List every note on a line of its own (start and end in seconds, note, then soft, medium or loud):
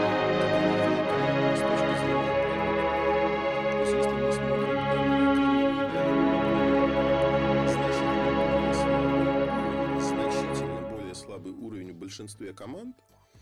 0.00 0.91 G#1 soft
0.00 0.47 F#3 soft
0.00 1.04 C4 medium
0.00 0.47 D#4 soft
0.00 0.47 G#4 soft
0.00 0.47 C5 soft
0.00 1.03 D#5 medium
0.49 1.04 F#3 soft
0.49 1.04 D#4 soft
0.49 1.03 G#4 soft
0.49 1.03 C5 soft
1.04 2.05 C#2 soft
1.04 1.60 E3 soft
1.04 1.60 C#4 soft
1.04 5.22 G#4 soft
1.04 1.60 G#4 soft
1.04 1.60 C#5 soft
1.04 2.17 D#5 medium
1.61 2.07 E3 soft
1.61 2.07 C#4 soft
1.61 2.76 G#4 soft
1.61 2.76 C#5 soft
2.19 3.24 C#2 soft
2.19 3.35 E3 soft
2.19 4.62 C#5 soft
2.79 3.98 G#4 soft
2.79 3.98 C#5 soft
3.39 4.47 C#2 soft
3.39 4.63 G#3 soft
4.00 5.24 G#4 soft
4.00 5.24 C#5 soft
4.62 5.76 C#2 soft
4.62 5.90 C#4 soft
5.26 5.90 G#4 soft
5.26 5.90 C#5 soft
5.91 10.51 C#2 soft
5.91 10.52 C#2 soft
5.91 10.52 E3 soft
5.91 10.53 C#4 soft
5.91 10.53 G#4 soft
5.91 10.53 C#5 soft
5.91 10.54 C#5 medium